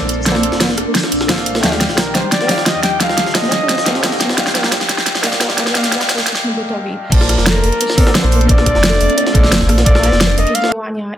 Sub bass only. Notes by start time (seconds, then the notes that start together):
0.01 A#1
0.26 A#1
0.52 F1
0.78 F1
1.12 A#1
1.29 F1
1.38 F1
1.46 A#1
1.63 D#2
1.89 A#1
2.15 A#1
2.75 D#2
3.00 D#2
3.27 A#1
3.52 A#1
3.86 D#2
4.04 A#1
4.12 A#1
4.21 D#2
4.38 D#2
4.64 A#1
4.89 A#1
5.49 D#2
5.75 D#2
6.01 A#1
6.26 A#1
7.12 A#1
7.38 F1
7.63 F1
8.24 A#1
8.49 A#1
8.75 F1
9.01 F1
9.35 A#1
9.52 F1
9.61 F1
9.69 A#1
9.86 A#1
10.12 F1
10.38 F1